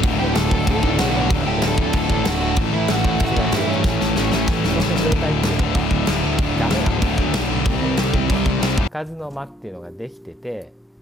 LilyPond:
<<
  \new Staff \with { instrumentName = "Lead electric guitar" } { \time 4/4 \key d \major \tempo 4 = 189 r8 <g' g''>8 <a' a''>4 <a' a''>4 <fis' fis''>4 | r8 <g' g''>8 <a' a''>4 <a' a''>4 <fis' fis''>4 | r8 <e' e''>8 <fis' fis''>4 <fis' fis''>4 <e' e''>8 <cis' cis''>8~ | <cis' cis''>2. r4 |
r1 | r1 | r1 | }
  \new Staff \with { instrumentName = "Distorted electric guitar" } { \clef bass \time 4/4 \key d \major <d, a, d>8 <d, a, d>8 <d, a, d>8 <d, a, d>8 <d, a, d>8 <d, a, d>8 <d, a, d>8 <d, a, d>8 | <d, a, d>8 <d, a, d>8 <d, a, d>8 <d, a, d>8 <d, a, d>8 <d, a, d>8 <d, a, d>8 <d, a, d>8 | <a, e a>8 <a, e a>8 <a, e a>8 <a, e a>8 <a, e a>8 <a, e a>8 <a, e a>8 <a, e a>8 | <a, e a>8 <a, e a>8 <a, e a>8 <a, e a>8 <a, e a>8 <a, e a>8 <a, e a>8 <a, e a>8 |
<d, a, d>4 <d, a, d>8 <d, a, d>8 <d, a, d>4 <d, a, d>8 <d, a, d>8 | <d, a, d>4 <d, a, d>8 <d, a, d>8 <d, a, d>4 <d, a, d>8 <d, a, d>8 | <c g c'>4 <c g c'>8 <c g c'>8 <c g c'>4 <c g c'>8 <g, d g>8 | }
  \new Staff \with { instrumentName = "Overdriven electric guitar" } { \clef bass \time 4/4 \key d \major <d, a, d>8 <d, a, d>8 <d, a, d>8 <d, a, d>8 <d, a, d>8 <d, a, d>8 <d, a, d>8 <d, a, d>8 | <d, a, d>8 <d, a, d>8 <d, a, d>8 <d, a, d>8 <d, a, d>8 <d, a, d>8 <d, a, d>8 <d, a, d>8 | <a, e a>8 <a, e a>8 <a, e a>8 <a, e a>8 <a, e a>8 <a, e a>8 <a, e a>8 <a, e a>8 | <a, e a>8 <a, e a>8 <a, e a>8 <a, e a>8 <a, e a>8 <a, e a>8 <a, e a>8 <a, e a>8 |
<d, a, d>4 <d, a, d>8 <d, a, d>8 <d, a, d>4 <d, a, d>8 <d, a, d>8 | <d, a, d>4 <d, a, d>8 <d, a, d>8 <d, a, d>4 <d, a, d>8 <d, a, d>8 | <c g c'>4 <c g c'>8 <c g c'>8 <c g c'>4 <c g c'>8 <g, d g>8 | }
  \new Staff \with { instrumentName = "Picked electric bass" } { \clef bass \time 4/4 \key d \major d,,8 d,,8 d,,8 d,,8 d,,8 d,,8 b,,4 | d,,8 d,,8 d,,8 d,,8 d,,8 a,,8 d,,4 | a,,8 a,,8 a,,8 a,,8 a,,8 a,,8 g,4 | a,,8 a,,8 a,,8 a,,8 a,,8 e,,8 a,,4 |
d,,8 d,,8 d,,8 d,,8 d,,8 d,,8 d,,8 d,8 | d,,8 d,,8 d,,4 d,,8 d,8 b,,4 | c,8 c,8 c,8 c,8 c,8 c,8 c,8 g,,8 | }
  \new DrumStaff \with { instrumentName = "Drums" } \drummode { \time 4/4 <cymc bd>4 <cymc sn>8 bd8 <cymc bd>8 bd8 <cymc sn>4 | <cymc bd>4 <cymc sn>8 bd8 <cymc bd>8 bd8 <cymc sn>4 | <cymc bd>4 <cymc sn>8 bd8 <cymc bd>8 bd8 <cymc sn>4 | <bd sn>8 sn8 sn8 sn8 <bd sn>8 sn8 sn8 sn8 |
<cymc bd>4 <cymc sn>8 bd8 <cymc bd>8 bd8 <cymc sn>4 | <cymc bd>4 <cymc sn>8 bd8 <cymc bd>8 bd8 <cymc sn>4 | <cymc bd>4 <cymc sn>8 bd8 <cymc bd>8 bd8 <cymc sn>8 bd8 | }
>>